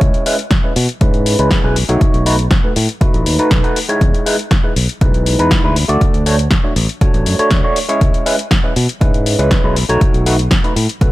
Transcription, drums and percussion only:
0.01 kick, closed hi-hat
0.14 closed hi-hat
0.26 open hi-hat
0.39 closed hi-hat
0.51 kick, snare, closed hi-hat
0.76 open hi-hat
0.89 closed hi-hat
1.01 kick, closed hi-hat
1.14 closed hi-hat
1.26 open hi-hat
1.39 closed hi-hat
1.51 kick, snare, closed hi-hat
1.76 open hi-hat
1.89 closed hi-hat
2.01 kick, closed hi-hat
2.14 closed hi-hat
2.26 open hi-hat
2.39 closed hi-hat
2.51 kick, snare, closed hi-hat
2.76 open hi-hat
2.89 closed hi-hat
3.01 kick, closed hi-hat
3.14 closed hi-hat
3.26 open hi-hat
3.39 closed hi-hat
3.51 kick, snare, closed hi-hat
3.64 closed hi-hat
3.76 open hi-hat
3.89 closed hi-hat
4.01 kick, closed hi-hat
4.14 closed hi-hat
4.26 open hi-hat
4.39 closed hi-hat
4.51 kick, snare, closed hi-hat
4.76 open hi-hat
4.89 closed hi-hat
5.01 kick, closed hi-hat
5.14 closed hi-hat
5.26 open hi-hat
5.39 closed hi-hat
5.51 kick, snare, closed hi-hat
5.76 open hi-hat
5.89 closed hi-hat
6.01 kick, closed hi-hat
6.14 closed hi-hat
6.26 open hi-hat
6.39 closed hi-hat
6.51 kick, snare, closed hi-hat
6.76 open hi-hat
6.89 closed hi-hat
7.01 kick, closed hi-hat
7.14 closed hi-hat
7.26 open hi-hat
7.39 closed hi-hat
7.51 kick, snare, closed hi-hat
7.76 open hi-hat
7.89 closed hi-hat
8.01 kick, closed hi-hat
8.14 closed hi-hat
8.26 open hi-hat
8.39 closed hi-hat
8.51 kick, snare, closed hi-hat
8.76 open hi-hat
8.89 closed hi-hat
9.01 kick, closed hi-hat
9.14 closed hi-hat
9.26 open hi-hat
9.39 closed hi-hat
9.51 kick, snare, closed hi-hat
9.76 open hi-hat
9.89 closed hi-hat
10.01 kick, closed hi-hat
10.14 closed hi-hat
10.26 open hi-hat
10.39 closed hi-hat
10.51 kick, snare, closed hi-hat
10.64 closed hi-hat
10.77 open hi-hat
10.89 closed hi-hat
11.01 kick, closed hi-hat

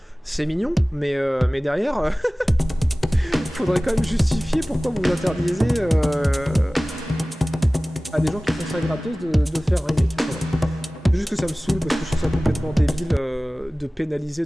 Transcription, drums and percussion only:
0.77 kick
1.41 kick
2.48 kick, closed hi-hat
2.59 high conga, shaker
2.69 closed hi-hat, muted conga
2.82 kick, closed hi-hat
2.91 closed hi-hat, shaker
3.03 muted conga, high conga
3.12 kick, closed hi-hat
3.34 snare, high conga
3.45 closed hi-hat, muted conga, shaker
3.55 closed hi-hat
3.67 high conga
3.76 closed hi-hat, muted conga
3.89 closed hi-hat, shaker
3.97 closed hi-hat, high conga
4.04 closed hi-hat
4.19 kick, closed hi-hat, muted conga
4.31 high conga, shaker
4.41 closed hi-hat
4.53 closed hi-hat, muted conga
4.62 closed hi-hat, shaker
4.74 high conga
4.84 closed hi-hat
4.96 muted conga
5.05 snare, high conga
5.17 closed hi-hat
5.27 closed hi-hat, muted conga
5.39 high conga
5.48 closed hi-hat
5.60 closed hi-hat, low conga
5.69 closed hi-hat, muted conga, high conga
5.76 closed hi-hat
5.91 kick, closed hi-hat
6.03 muted conga, high conga, shaker
6.12 closed hi-hat
6.24 kick, closed hi-hat
6.34 closed hi-hat, shaker
6.46 muted conga, high conga
6.55 kick, closed hi-hat
6.76 snare, muted conga, high conga
6.89 closed hi-hat, shaker
6.98 closed hi-hat
7.10 high conga
7.20 closed hi-hat, muted conga
7.32 closed hi-hat, shaker
7.41 closed hi-hat, high conga
7.47 closed hi-hat
7.54 muted conga
7.62 kick, closed hi-hat
7.74 high conga, shaker
7.84 closed hi-hat
7.96 closed hi-hat, muted conga
8.05 closed hi-hat, shaker
8.18 high conga
8.27 closed hi-hat, muted conga
8.48 snare, high conga
8.60 closed hi-hat
8.70 closed hi-hat, muted conga
8.82 high conga
9.34 kick
9.46 shaker
9.55 closed hi-hat, muted conga
9.67 kick
9.77 shaker
9.89 muted conga
9.97 kick, closed hi-hat, high conga
10.10 closed hi-hat
10.20 snare, clap
10.31 muted conga, shaker
10.41 closed hi-hat, high conga
10.53 high conga
10.62 muted conga, high conga
10.84 closed hi-hat
11.05 kick, muted conga
11.27 closed hi-hat
11.39 muted conga
11.48 shaker
11.69 closed hi-hat, high conga
11.82 closed hi-hat, muted conga
11.91 snare, clap
12.12 closed hi-hat, muted conga, high conga
12.24 high conga
12.33 high conga
12.46 low conga
12.55 closed hi-hat, muted conga
12.77 kick
12.88 muted conga, shaker
12.98 closed hi-hat
13.10 kick

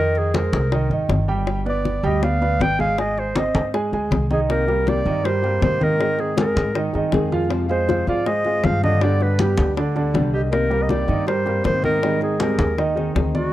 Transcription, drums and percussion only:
0.15 high bongo, high conga
0.34 high bongo, high conga
0.53 high bongo, high conga
0.72 high bongo, high conga
0.91 high bongo, high conga
1.10 high bongo, low bongo, high conga
1.47 high bongo, high conga
1.66 high bongo, high conga
1.85 high bongo, high conga
2.04 high bongo, high conga
2.23 high bongo, high conga
2.42 high bongo, high conga
2.61 high bongo, low bongo, high conga
2.80 high conga
2.98 high bongo, high conga
3.18 high bongo, high conga
3.36 high bongo, high conga
3.55 high bongo, high conga
3.74 high bongo, high conga
3.93 high bongo, high conga
4.12 high bongo, low bongo, high conga
4.31 high conga
4.50 high bongo, high conga
4.68 high bongo, high conga
4.87 high bongo, high conga
5.06 high bongo, high conga
5.25 high bongo, high conga
5.44 high bongo, high conga
5.62 high bongo, low bongo, high conga
5.81 high conga
6.00 high bongo, high conga
6.19 high bongo, high conga
6.37 high bongo, high conga
6.56 high bongo, high conga
6.75 high bongo, high conga
6.94 high bongo, high conga
7.12 high bongo, low bongo, high conga
7.32 high conga
7.50 high bongo, high conga
7.69 high bongo, high conga
7.89 high bongo, high conga
8.07 high bongo, high conga
8.26 high bongo, high conga
8.45 high bongo, high conga
8.64 high bongo, low bongo, high conga
8.84 high conga
9.01 high bongo, high conga
9.21 high bongo, high conga
9.39 high bongo, high conga
9.58 high bongo, high conga
9.77 high bongo, high conga
9.96 high bongo, high conga
10.15 high bongo, low bongo, high conga
10.52 high bongo, high conga
10.71 high bongo, high conga
10.89 high bongo, high conga
11.08 high bongo, high conga
11.27 high bongo, high conga
11.46 high bongo, high conga
11.64 high bongo, low bongo, high conga
11.84 high conga
12.03 high bongo, high conga
12.21 high bongo, high conga
12.40 high bongo, high conga
12.59 high bongo, high conga
12.78 high bongo, high conga
12.97 high bongo, high conga
13.16 high bongo, low bongo, high conga
13.35 high conga

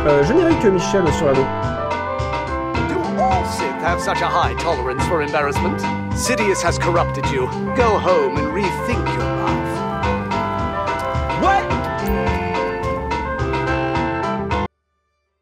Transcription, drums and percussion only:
0.08 cross-stick, low agogo
0.22 kick, closed hi-hat, muted conga, shekere
0.50 kick, cross-stick, high conga, low agogo, shekere
0.78 closed hi-hat, shekere
1.06 kick, cross-stick, muted conga, low agogo, shekere
1.34 cross-stick, closed hi-hat, high conga, low agogo, shekere
1.63 kick, high conga, shekere
1.91 cross-stick, closed hi-hat, muted conga, low agogo, shekere
2.19 kick, muted conga, shekere
2.33 cross-stick, low agogo
2.46 kick, closed hi-hat, muted conga
2.74 kick, cross-stick, high conga, low conga, low agogo, shekere
3.04 closed hi-hat, shekere
3.31 kick, cross-stick, muted conga, low conga, low agogo, shekere
3.59 cross-stick, closed hi-hat, low agogo, shekere
3.87 kick, high conga, shekere
4.15 cross-stick, closed hi-hat, muted conga, low agogo, shekere
4.43 kick, muted conga, shekere
4.58 cross-stick, low agogo
4.71 kick, closed hi-hat, muted conga, shekere
4.98 kick, cross-stick, high conga, low agogo, shekere
5.28 closed hi-hat, shekere
5.55 kick, cross-stick, muted conga, low agogo, shekere
5.83 cross-stick, closed hi-hat, high conga, low agogo, shekere
6.11 kick, high conga, shekere
6.39 cross-stick, closed hi-hat, muted conga, low agogo, shekere
6.67 kick, muted conga, shekere
6.82 cross-stick, low agogo
6.95 kick, closed hi-hat, muted conga, shekere
7.23 kick, cross-stick, high conga, low conga, low agogo, shekere
7.51 closed hi-hat, shekere
7.79 kick, cross-stick, muted conga, low conga, low agogo, shekere
8.08 cross-stick, closed hi-hat, low agogo, shekere
8.36 kick, high conga, shekere
8.63 cross-stick, closed hi-hat, low agogo, shekere
8.91 kick, muted conga, shekere
9.06 cross-stick, low agogo
9.19 kick, closed hi-hat, muted conga, shekere
9.47 kick, cross-stick, high conga, low agogo, shekere
9.74 closed hi-hat, shekere
10.03 kick, cross-stick, muted conga, low agogo, shekere
10.31 cross-stick, closed hi-hat, high conga, low agogo, shekere
10.58 kick, high conga, shekere
10.87 cross-stick, closed hi-hat, muted conga, low agogo, shekere
11.14 kick, muted conga, shekere
11.29 cross-stick, low agogo
11.42 kick, closed hi-hat, muted conga, shekere
11.70 kick, cross-stick, high conga, low conga, low agogo, shekere
11.98 closed hi-hat, shekere
12.26 kick, cross-stick, muted conga, low conga, low agogo, shekere
12.54 cross-stick, closed hi-hat, low agogo, shekere
12.83 kick, high conga, shekere
13.11 cross-stick, closed hi-hat, low agogo, shekere
13.39 kick, muted conga, shekere
13.53 cross-stick, low agogo
13.67 kick, closed hi-hat, muted conga, shekere
13.95 kick, cross-stick, high conga, low agogo, shekere
14.23 closed hi-hat, shekere
14.51 kick, cross-stick, low agogo, shekere

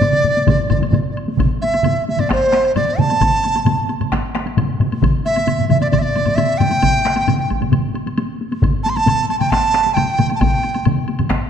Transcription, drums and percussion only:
0.01 taiko low-mid, taiko mid, taiko high, high woodblock
0.13 taiko low-mid, taiko mid
0.24 taiko low-mid, taiko mid
0.37 taiko high
0.47 taiko, taiko low-mid, taiko mid, taiko high, high woodblock
0.70 taiko, taiko low-mid, taiko mid, taiko high, high woodblock
0.81 taiko low-mid, taiko mid, taiko high, high woodblock
0.92 taiko low-mid, taiko mid, taiko high, high woodblock
1.17 high woodblock
1.28 taiko high
1.37 taiko, taiko low-mid, taiko mid, taiko high, high woodblock
1.62 taiko high, high woodblock
1.74 taiko high, high woodblock
1.83 taiko low-mid, taiko mid, taiko high, high woodblock
2.08 taiko high
2.18 taiko low-mid, taiko mid, taiko high, high woodblock
2.29 taiko rim, taiko, taiko high, high woodblock
2.52 taiko rim, taiko high, high woodblock
2.65 high woodblock
2.76 taiko low-mid, taiko mid, taiko high, high woodblock
2.98 taiko low-mid, taiko mid, taiko high
3.10 taiko high, high woodblock
3.21 taiko, taiko low-mid, taiko mid, taiko high, high woodblock
3.44 taiko high, high woodblock
3.56 taiko high, high woodblock
3.66 taiko low-mid, taiko mid, taiko high, high woodblock
3.89 taiko high, high woodblock
4.00 taiko low-mid, taiko mid, taiko high, high woodblock
4.12 taiko rim, taiko, taiko high, high woodblock
4.35 taiko rim, taiko high, high woodblock
4.46 taiko high, high woodblock
4.57 taiko low-mid, taiko mid, taiko high, high woodblock
4.80 taiko low-mid, taiko mid, taiko high, high woodblock
4.92 taiko high, high woodblock
5.02 taiko, taiko low-mid, taiko mid, taiko high, high woodblock
5.26 taiko high, high woodblock
5.36 taiko high, high woodblock
5.47 taiko low-mid, taiko mid, taiko high, high woodblock
5.59 taiko low-mid, taiko mid
5.70 taiko low-mid, taiko mid, taiko high, high woodblock
5.81 taiko high, high woodblock
5.92 taiko, taiko low-mid, taiko mid, taiko high, high woodblock
6.15 taiko low-mid, taiko mid, taiko high, high woodblock
6.26 taiko low-mid, taiko mid, taiko high, high woodblock
6.37 taiko low-mid, taiko mid, taiko high, high woodblock
6.60 taiko low-mid, taiko mid, taiko high, high woodblock
6.71 taiko high, high woodblock
6.82 taiko, taiko low-mid, taiko mid, taiko high, high woodblock
7.05 taiko rim, taiko high, high woodblock
7.16 taiko high, high woodblock
7.27 taiko low-mid, taiko mid, taiko high, high woodblock
7.50 taiko, taiko high, high woodblock
7.61 taiko low-mid, taiko mid, taiko high, high woodblock
7.72 taiko low-mid, taiko mid, taiko high, high woodblock
7.95 taiko high, high woodblock
8.06 taiko high, high woodblock
8.18 taiko high, high woodblock
8.41 taiko high
8.52 taiko high, high woodblock
8.62 taiko, taiko low-mid, taiko mid, taiko high, high woodblock
8.86 taiko high, high woodblock
8.96 taiko high, high woodblock
9.07 taiko low-mid, taiko mid, taiko high, high woodblock
9.30 taiko high, high woodblock
9.40 taiko low-mid, taiko mid, taiko high, high woodblock
9.52 taiko rim, taiko, taiko high, high woodblock
9.74 taiko rim, taiko high, high woodblock
9.86 taiko high
9.96 taiko low-mid, taiko mid, taiko high, high woodblock
10.18 taiko low-mid, taiko mid, taiko high, high woodblock
10.30 taiko high, high woodblock
10.41 taiko, taiko low-mid, taiko mid, taiko high, high woodblock
10.63 taiko high, high woodblock
10.74 taiko high, high woodblock
10.85 taiko low-mid, taiko mid, taiko high, high woodblock
11.08 taiko high, high woodblock
11.19 taiko low-mid, taiko mid, taiko high, high woodblock
11.29 taiko rim, taiko, taiko high, high woodblock

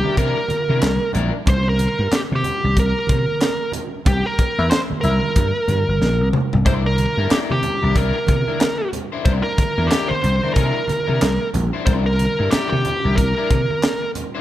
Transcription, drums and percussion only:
0.04 high conga
0.16 kick, closed hi-hat, muted conga
0.48 closed hi-hat, muted conga, high conga
0.68 high conga
0.81 snare, clap, closed hi-hat, muted conga
1.13 closed hi-hat, low conga
1.46 kick, closed hi-hat, low conga
1.78 closed hi-hat, high conga
2.11 snare, clap, closed hi-hat, muted conga
2.31 high conga
2.44 closed hi-hat, muted conga, low conga
2.63 high conga
2.76 kick, closed hi-hat, muted conga
3.07 kick, closed hi-hat, muted conga, high conga
3.26 high conga
3.41 snare, clap, closed hi-hat
3.72 closed hi-hat, muted conga, low conga
4.05 kick, closed hi-hat, muted conga, low conga
4.39 kick, closed hi-hat
4.71 snare, clap, closed hi-hat
4.90 high conga
5.03 closed hi-hat, muted conga, low conga
5.23 high conga
5.36 kick, closed hi-hat
5.68 closed hi-hat, muted conga, high conga
5.87 high conga
6.01 snare, muted conga
6.33 mid tom, low conga
6.53 floor tom
6.66 kick, closed hi-hat, muted conga, low conga
6.98 closed hi-hat, muted conga, high conga
7.30 snare, clap, closed hi-hat
7.50 high conga
7.62 closed hi-hat, low conga
7.82 high conga
7.95 kick, closed hi-hat, muted conga
8.27 kick, closed hi-hat, muted conga, high conga
8.47 high conga
8.60 snare, clap, closed hi-hat
8.93 closed hi-hat, low conga
9.25 kick, closed hi-hat, muted conga, low conga
9.58 kick, closed hi-hat, muted conga, high conga
9.90 snare, clap, closed hi-hat, muted conga
10.10 high conga
10.22 closed hi-hat, low conga
10.43 high conga
10.55 kick, closed hi-hat, muted conga
10.88 closed hi-hat, high conga
11.08 high conga
11.21 snare, clap, closed hi-hat
11.54 closed hi-hat, muted conga, low conga
11.87 kick, closed hi-hat, low conga
12.19 closed hi-hat, muted conga, high conga
12.52 snare, clap, closed hi-hat, muted conga
12.73 high conga
12.85 closed hi-hat, muted conga, low conga
13.05 high conga
13.18 kick, closed hi-hat
13.50 kick, closed hi-hat, high conga
13.70 high conga
13.83 snare, clap, closed hi-hat
14.15 closed hi-hat, muted conga, low conga

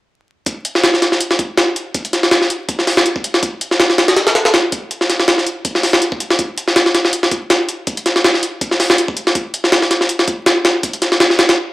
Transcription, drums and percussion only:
0.46 kick, closed hi-hat
0.65 closed hi-hat
0.75 snare
0.84 snare, closed hi-hat
0.94 snare
1.02 snare, closed hi-hat
1.12 snare
1.20 closed hi-hat
1.31 snare
1.39 kick, closed hi-hat
1.57 snare, closed hi-hat
1.76 closed hi-hat
1.94 kick, closed hi-hat
2.05 closed hi-hat
2.13 snare, closed hi-hat
2.23 snare
2.31 snare, closed hi-hat
2.42 snare
2.50 closed hi-hat
2.69 kick, closed hi-hat
2.79 snare
2.87 snare, open hi-hat
2.97 snare
3.06 closed hi-hat
3.16 kick
3.24 closed hi-hat
3.34 snare
3.43 kick, closed hi-hat
3.61 closed hi-hat
3.71 snare
3.80 snare, closed hi-hat
3.90 snare
3.98 snare, closed hi-hat
4.08 snare, closed hi-hat
4.17 snare, closed hi-hat
4.27 snare, closed hi-hat
4.35 snare, closed hi-hat
4.45 snare, closed hi-hat
4.54 snare, closed hi-hat
4.72 kick, closed hi-hat
4.91 closed hi-hat
5.01 snare
5.10 snare, closed hi-hat
5.20 snare
5.28 snare, closed hi-hat
5.38 snare
5.47 closed hi-hat
5.65 kick, closed hi-hat
5.75 snare
5.83 snare, open hi-hat
5.93 snare
6.02 closed hi-hat
6.12 kick
6.20 closed hi-hat
6.30 snare
6.39 kick, closed hi-hat
6.58 closed hi-hat
6.68 snare
6.76 snare, closed hi-hat
6.86 snare
6.95 snare, closed hi-hat
7.05 snare
7.13 closed hi-hat
7.23 snare
7.31 kick, closed hi-hat
7.50 snare, closed hi-hat
7.69 closed hi-hat
7.87 kick, closed hi-hat
7.97 closed hi-hat
8.06 snare, closed hi-hat
8.16 snare
8.24 snare, closed hi-hat
8.34 snare
8.43 closed hi-hat
8.61 kick, closed hi-hat
8.71 snare
8.80 snare, open hi-hat
8.90 snare
8.98 closed hi-hat
9.08 kick
9.17 closed hi-hat
9.27 snare
9.35 kick, closed hi-hat
9.54 closed hi-hat
9.64 snare
9.72 snare, closed hi-hat
9.82 snare
9.91 snare, closed hi-hat
10.01 snare
10.09 closed hi-hat
10.19 snare
10.28 kick, closed hi-hat
10.46 snare, closed hi-hat
10.65 snare, closed hi-hat
10.83 kick, closed hi-hat
10.93 closed hi-hat
11.02 snare, closed hi-hat
11.12 snare
11.20 snare, closed hi-hat
11.30 snare
11.39 snare, closed hi-hat
11.49 snare, closed hi-hat

